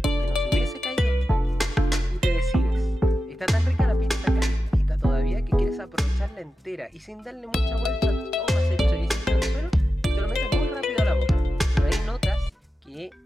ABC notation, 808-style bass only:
X:1
M:4/4
L:1/16
Q:1/4=96
K:Am
V:1 name="808-style bass" clef=bass
F,,,3 F,,, z2 C,,2 F,,,3 F,,,3 E,,,2 | A,,,3 A,,, z2 E,,2 A,,,3 A,,,3 G,,,2 | E,,,3 E,,, z2 B,,,2 z8 | A,,,3 A,,, z2 E,,2 A,,,3 A,,,3 G,,,2 |
F,,,3 F,,, z2 C,,2 F,,,3 F,,,3 E,,,2 |]